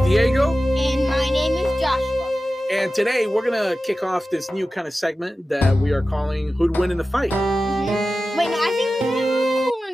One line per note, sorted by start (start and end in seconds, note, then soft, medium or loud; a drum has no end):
0.00 2.16 C2 medium
0.00 4.43 C4 medium
0.00 4.48 C5 medium
0.23 darbuka ka soft
1.08 darbuka tek medium
1.36 darbuka ka soft
1.65 darbuka tek medium
2.21 darbuka ka soft
2.78 darbuka tek medium
3.36 darbuka ka soft
3.92 darbuka ka soft
4.21 darbuka ka soft
4.49 darbuka tek medium
5.05 darbuka ka soft
5.61 7.84 C2 medium
5.61 riq medium
5.61 darbuka dum medium
5.90 darbuka ka soft
6.19 darbuka ka soft
6.74 riq soft
6.74 darbuka tek medium
7.30 7.87 G3 medium
7.30 7.84 G4 medium
7.30 riq soft
7.30 darbuka tek medium
7.87 9.05 G#3 medium
7.87 8.41 G#4 medium
7.87 riq soft
8.44 9.03 A#4 medium
8.44 riq soft
8.44 darbuka tek medium
9.01 9.71 C4 medium
9.01 9.71 C5 medium
9.01 riq soft
9.60 darbuka ka soft